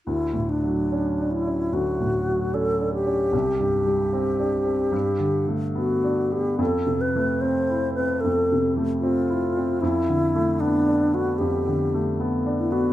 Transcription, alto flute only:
\new Staff \with { instrumentName = "Alto flute" } { \time 4/4 \key g \major \tempo 4 = 75 e'8 d'4 e'8 fis'4 a'8 g'8~ | g'2. \tuplet 3/2 { fis'4 g'8 } | a'8 b'8 \tuplet 3/2 { c''4 b'8 } a'8 r8 f'4 | e'4 \tuplet 3/2 { d'4 fis'8 } g'4 \tuplet 3/2 { r8. e'16 fis'8 } | }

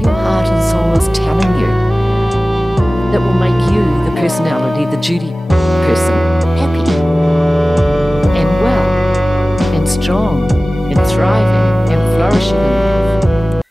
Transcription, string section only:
\new Staff \with { instrumentName = "String section" } { \time 6/8 \key e \dorian \tempo 4. = 44 << { b''2.~ | b''2. | d'''2.~ | d'''2. |
cis'''2. | } \\ { <g cis'' fis''>2. | <dis' a' g''>2. | <e' b' fis''>2. | <b' fis''>2.~ |
<b' fis''>2. | } >> }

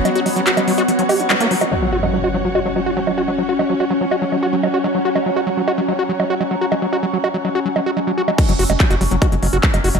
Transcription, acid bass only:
\new Staff \with { instrumentName = "Acid bass" } { \clef bass \time 4/4 \tempo 4 = 144 fis16 fis'16 fis16 fis16 fis'16 fis16 fis16 fis'16 fis16 fis16 g'16 fis16 g16 ais16 fis16 fis16 | fis16 fis16 fis'16 fis16 fis16 fis'16 fis16 fis16 fis'16 fis16 fis16 fis'16 fis16 fis16 fis'16 fis16 | fis16 fis'16 fis16 fis16 fis'16 fis16 fis16 fis'16 fis16 fis16 fis'16 fis16 fis16 fis'16 fis16 fis16 | fis'16 fis16 fis16 fis'16 fis16 fis16 fis'16 fis16 fis16 fis'16 fis16 fis16 fis'16 fis16 fis16 fis'16 |
fis16 fis16 fis'16 fis16 fis16 fis'16 fis16 fis16 fis'16 fis16 fis16 fis'16 fis16 fis16 fis'16 fis16 | fis16 fis16 fis'16 fis16 fis16 fis'16 fis16 fis16 fis'16 fis16 fis16 fis'16 fis16 fis16 fis'16 fis16 | }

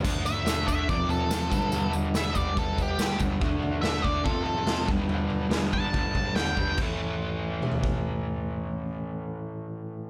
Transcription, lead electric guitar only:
\new Staff \with { instrumentName = "Lead electric guitar" } { \time 4/4 \key g \lydian \tempo 4 = 142 r8 e''4 e''8 d''8 a'4.~ | a'8 r8 e''8 d''8 a'8 g'4 r8 | r4 e''8 d''8 a'8 a'4 r8 | r4. a''4. g''4 |
r1 | r1 | }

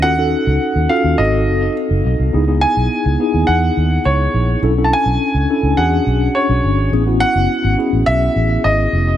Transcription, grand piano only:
\new Staff \with { instrumentName = "Grand piano" } { \time 4/4 \key cis \minor \tempo 4 = 104 fis''4. f''8 dis''4 r4 | r8 gis''4. fis''4 cis''4 | r16. a''32 gis''4. fis''4 cis''4 | r8 fis''4 r8 e''4 dis''4 | }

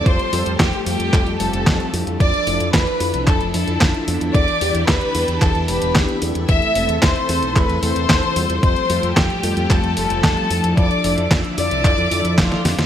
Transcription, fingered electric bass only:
\new Staff \with { instrumentName = "Fingered electric bass" } { \clef bass \time 4/4 \key f \lydian \tempo 4 = 112 f,16 r16 f,16 f,16 f,16 r16 f,16 f,16 f,16 f,16 f,,16 f,,16 f,16 r16 f,16 f,16 | f,16 r16 f,,16 f,16 f,16 r16 f,16 c,16 f,16 f,,16 f,16 f,16 f,16 r16 f,16 f,16 | e,16 r16 e,16 e,16 e,16 r16 e,16 e,16 e,16 e,16 e,,16 e,,16 e,16 r16 e,16 e,16 | e,16 r16 e,,16 e,16 e,16 r16 e,16 b,,16 e,16 e,16 e,16 e,16 e,16 r16 e,16 e,16 |
f,16 r16 f,16 f,16 f,16 r16 f,16 f,16 f,16 f,16 f,,16 f,,16 f,16 r16 f,16 f,16 | f,16 r16 f,,16 f,16 f,16 r16 f,16 c,16 f,16 f,16 f,16 f,16 f,,16 r16 f,16 f,16 | }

